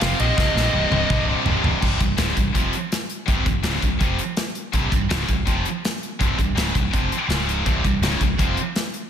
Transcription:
Already playing: F5
0.01 F1 F2 C3 F3, snare, ride
0.19 A#1 F2 C3 F3 D#5, ride
0.36 C1 C2 G2 C3, kick, snare
0.55 A#1 C2 G2 C3, snare
0.73 C1 C2 G2 C3
0.90 C1 C2 G2 C3, high tom
1.09 C1 C2 G2 C3, kick, mid tom
1.27 C2 G2 C3
1.45 C1 C2 G2 C3, floor tom
1.63 C1 C2 G2 C3, floor tom
1.81 C1 C2 G2 C3, kick, crash
1.99 C1 C2 G2, kick, closed hi-hat
2.17 C#1 C#2 G#2 C#3, snare, closed hi-hat
2.36 C1 C2 G2, kick, closed hi-hat
2.54 F1 F2 C3 F3, kick, closed hi-hat
2.73 closed hi-hat
2.92 snare, closed hi-hat
3.10 closed hi-hat
3.26 C1 C2 G2 C3, kick, closed hi-hat
3.44 C1 C2 G2, kick, closed hi-hat
3.63 C#1 C#2 G#2 C#3, snare, closed hi-hat
3.81 C1 C2 G2, kick, closed hi-hat
3.99 F1 F2 C3 F3, kick, closed hi-hat
4.19 closed hi-hat
4.37 snare, closed hi-hat
4.55 closed hi-hat
4.73 C1 C2 G2 C3, kick, closed hi-hat
4.91 C1 C2 G2, kick, closed hi-hat
5.09 C#1 C#2 G#2 C#3, snare, closed hi-hat
5.27 C1 C2 G2, kick, closed hi-hat
5.45 F1 F2 C3 F3, kick, closed hi-hat
5.65 closed hi-hat
5.85 snare, closed hi-hat
6.03 closed hi-hat
6.19 C1 C2 G2 C3, kick, closed hi-hat
6.38 C1 C2 G2, kick, closed hi-hat
6.55 C#1 C#2 G#2 C#3, snare, closed hi-hat
6.75 C1 C2 G2, kick, closed hi-hat
6.93 F1 F2 C3 F3, kick, closed hi-hat
7.12 closed hi-hat
7.28 C#1 C#2 G#2 C#3, snare, closed hi-hat
7.49 closed hi-hat
7.65 C1 C2 G2 C3, kick, closed hi-hat
7.84 C1 C2 G2, kick, closed hi-hat
8.01 C#1 C#2 G#2 C#3, snare, closed hi-hat
8.20 C1 C2 G2, kick, closed hi-hat
8.39 F1 F2 C3 F3, kick, closed hi-hat
8.57 closed hi-hat
8.76 snare, closed hi-hat
8.94 closed hi-hat

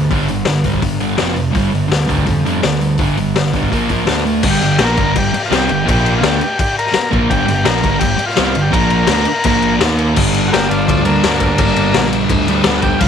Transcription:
0.11 G1 G2 D3 G3, kick, open hi-hat
0.28 G2 D3, open hi-hat
0.45 G1 G2 D3, snare, open hi-hat
0.64 G1 G2 D3 G3, kick, open hi-hat
0.74 kick
0.82 G1 G2 D3, kick, open hi-hat
1.00 G2 D3 G3, open hi-hat
1.16 F2 C3 F3, snare, open hi-hat
1.21 F1
1.34 F2 C3, open hi-hat
1.51 G2 D3 G3, open hi-hat
1.55 G1, kick
1.71 G2 D3, open hi-hat
1.88 D2 G2 D3, snare
1.92 open hi-hat
2.06 D2 G2 D3 G3, kick, open hi-hat
2.18 kick
2.26 F2 G2 D3, kick, open hi-hat
2.45 G2 D3 G3, open hi-hat
2.61 D2 G2 D3, snare, open hi-hat
2.80 G2 D3, open hi-hat
2.98 G1 G2 D3 G3, kick, open hi-hat
3.17 G2 D3, open hi-hat
3.36 G1 G2 D3, snare, open hi-hat
3.53 G1 G2 D3 G3, kick, open hi-hat
3.63 kick
3.71 A#1 A#2 F3 A#3, kick, open hi-hat
3.89 A#2 F3 A#3, kick, open hi-hat
4.06 D2 D3 A3 D4, snare, open hi-hat
4.25 D3 A3, open hi-hat
4.43 G1 G2 D3 G3, kick, crash
4.50 G4
4.61 G1 G2 D3, snare, crash
4.79 A#1 A#2 F3 A#3, snare, crash
4.84 A#4
4.97 G1 G2 D3 G3, kick, crash
5.15 G1 G2 D3 G4, kick, crash
5.34 muted distorted electric guitar stroke, crash
5.43 F4, snare
5.51 C2 C3 G3 C4, snare, crash
5.56 G4
5.69 G1 G2 D3, crash
5.85 A#2 F3 A#3, kick, crash
5.89 A#1 G4
6.06 crash
6.18 D3 F4
6.22 D2 A3 D4, snare, crash
6.27 G4
6.41 G4, crash
6.59 G4, kick, crash
6.78 A#4, crash
6.86 snare
6.93 muted distorted electric guitar stroke, muted picked electric bass stroke, snare, crash
7.11 A#1 A#2 F3 A#3, kick, crash
7.30 G1 G2 D3 G3 G4, kick, crash
7.46 G1 G2 D3, snare, crash
7.64 A#1 A#2 F3 A#3 A#4, snare, crash
7.81 G1 G2 D3 G3, kick, crash
7.99 G1 G2 D3 G4, kick, crash
8.17 muted distorted electric guitar stroke, crash
8.26 F4, snare
8.36 C2 C3 G3 C4, snare, crash
8.55 G1 G2 D3, crash
8.62 G4
8.72 A#1 A#2 F3 A#3 A#4, kick, crash
8.90 crash
9.07 D2 D3 A3 D4, snare, crash
9.25 crash
9.44 A#1 A#2 F3 A#3, kick, crash
9.62 crash
9.80 D#2 D#3 A#3 D#4, snare, crash
9.99 crash
10.14 G2 D3, kick, crash
10.18 G1 G3
10.34 ride
10.48 F#4
10.52 G1 A#3 G4, snare, ride
10.69 G1 D4 F4, ride
10.87 D2 F3 D4, kick, ride
11.05 D3 G3 A#3, ride
11.09 G2 D3
11.23 D2 G2 D3, snare, ride
11.28 G3
11.40 kick, ride
11.58 G1 G2 D3, kick, ride
11.65 G3
11.76 G1, ride
11.94 A#1, snare, ride
12.13 ride
12.29 D2, kick, ride
12.48 D3 G3, ride
12.53 G2
12.64 D2 G2 D3, snare, ride
12.69 G3
12.78 F#4
12.82 G4, kick, ride
12.99 G1 G2 F4, kick, crash
13.03 D3

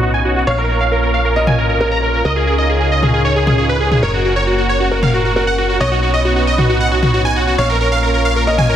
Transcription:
Already playing: B1 B3 C#4 D#4 C#5
0.03 F#4
0.14 G#5
0.25 F#4
0.36 F#4
0.47 A#1 A#3 F4 C#5 F5
0.58 A#4
0.69 A#4
0.80 F5
0.92 A#4
1.03 A#4
1.14 F5
1.25 A#4
1.36 A#4 D#5
1.47 G#5, mid tom
1.58 A#4
1.69 A#4
1.80 A#4
1.91 A#5
2.03 A#4
2.14 A#4
2.25 C#2 C#3 D#4 G#4 A#4 D#5
2.36 G#4
2.47 G#4
2.58 D#5
2.69 G#4
2.81 G#4
2.91 D#5
3.03 G#4, mid tom
3.14 G#4
3.25 C#5
3.36 G#4
3.47 G#4, mid tom
3.58 G#4
3.69 B4
3.80 G#4
3.91 G#4, mid tom
4.03 F#1 A#3 F#4 A#4 C#5
4.14 F#4
4.25 F#4
4.36 C#5
4.47 F#4
4.58 F#4
4.69 C#5
4.80 F#4
4.91 F#4 A#4
5.03 F5, mid tom
5.14 F#4
5.25 F#4
5.36 F#4 A#4
5.47 F#5
5.58 F#4
5.69 F#4
5.80 B1 B3 D#4 C#5 D#5
5.91 F#4
6.03 F#4
6.14 D#5
6.25 F#4
6.36 F#4
6.47 D#5
6.58 F#4, mid tom
6.69 F#4
6.80 F#5
6.92 F#4
7.03 F#4, mid tom
7.14 F#4
7.25 G#5
7.36 F#4
7.47 F#4
7.58 A#1 A#3 C#4 F4 C#5 F5
7.69 A#4
7.80 A#4
7.92 F5
8.03 A#4
8.14 A#4
8.25 F5
8.36 A#4
8.47 A#4 D#5
8.58 G#5, mid tom
8.69 A#4

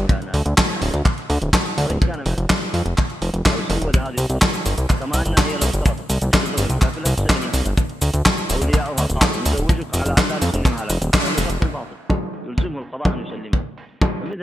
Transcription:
0.09 kick, closed hi-hat
0.22 closed hi-hat
0.34 D2, open hi-hat
0.46 D2, closed hi-hat
0.58 kick, snare, clap, closed hi-hat
0.70 closed hi-hat
0.82 D1, open hi-hat
0.94 D2, closed hi-hat
1.05 kick, clap, closed hi-hat
1.18 closed hi-hat
1.30 D2, open hi-hat
1.42 D1, closed hi-hat
1.53 kick, snare, clap, closed hi-hat
1.66 closed hi-hat
1.78 D2, open hi-hat
1.90 D1, closed hi-hat
2.02 kick, closed hi-hat
2.14 closed hi-hat
2.26 F1, open hi-hat
2.38 F1, closed hi-hat
2.50 kick, snare, clap, closed hi-hat
2.62 closed hi-hat
2.74 F2, open hi-hat
2.86 F1, closed hi-hat
2.98 kick, clap, closed hi-hat
3.10 closed hi-hat
3.22 F1, open hi-hat
3.34 F1, closed hi-hat
3.46 kick, snare, clap, closed hi-hat
3.58 closed hi-hat
3.70 F1, open hi-hat
3.82 D#1, closed hi-hat
3.94 kick, closed hi-hat, cabasa
4.06 closed hi-hat
4.18 C2, open hi-hat, cabasa
4.30 C2, closed hi-hat, cabasa
4.42 kick, snare, clap, closed hi-hat, cabasa
4.54 closed hi-hat, cabasa
4.66 G1, open hi-hat, cabasa
4.78 C2, closed hi-hat, cabasa
4.90 kick, clap, closed hi-hat, cabasa
5.02 closed hi-hat
5.13 C2, open hi-hat, cabasa
5.26 G1, closed hi-hat, cabasa
5.38 kick, snare, clap, closed hi-hat, cabasa
5.50 closed hi-hat, cabasa
5.62 C2, open hi-hat, cabasa
5.74 G1, closed hi-hat, cabasa
5.86 kick, closed hi-hat, cabasa
5.98 closed hi-hat
6.10 C2, open hi-hat, cabasa
6.22 C2, closed hi-hat, cabasa
6.34 kick, snare, clap, closed hi-hat, cabasa
6.46 closed hi-hat, cabasa
6.58 G1, open hi-hat, cabasa
6.70 C2, closed hi-hat, cabasa
6.82 kick, clap, closed hi-hat, cabasa
6.94 closed hi-hat
7.06 C2, open hi-hat, cabasa
7.18 G1, closed hi-hat, cabasa
7.30 kick, snare, clap, closed hi-hat, cabasa
7.42 closed hi-hat, cabasa
7.54 C2, open hi-hat, cabasa
7.66 G1, closed hi-hat, cabasa
7.77 kick, closed hi-hat, cabasa
7.89 closed hi-hat
8.02 D2, open hi-hat, cabasa
8.14 D2, closed hi-hat, cabasa
8.26 kick, snare, clap, closed hi-hat, cabasa
8.38 closed hi-hat, cabasa
8.50 D1, open hi-hat, cabasa
8.62 D2, closed hi-hat, cabasa
8.74 kick, clap, closed hi-hat, cabasa
8.86 closed hi-hat
8.98 D2, open hi-hat, cabasa
9.10 D1, closed hi-hat, cabasa
9.21 kick, snare, clap, closed hi-hat, cabasa
9.34 closed hi-hat, cabasa
9.46 D2, open hi-hat, cabasa
9.58 D1, closed hi-hat, cabasa
9.69 kick, closed hi-hat, cabasa
9.82 closed hi-hat
9.94 F1, open hi-hat, cabasa
10.06 F1, closed hi-hat, cabasa
10.17 kick, snare, clap, closed hi-hat, cabasa
10.30 closed hi-hat, cabasa
10.42 F2, open hi-hat, cabasa
10.54 F1, closed hi-hat, cabasa
10.65 kick, clap, closed hi-hat, cabasa
10.78 closed hi-hat, cabasa
10.90 F1, open hi-hat, cabasa
11.02 D#1, closed hi-hat, cabasa
11.14 kick, snare, clap, open hi-hat, cabasa
11.26 closed hi-hat, cabasa
11.38 F1, open hi-hat, cabasa
11.50 F1, closed hi-hat, cabasa
11.62 kick, crash
11.86 open hi-hat
12.10 kick, snare
12.34 open hi-hat
12.58 kick
12.82 open hi-hat
13.05 kick, snare
13.30 open hi-hat
13.53 kick
13.78 open hi-hat
14.02 kick, snare
14.26 open hi-hat

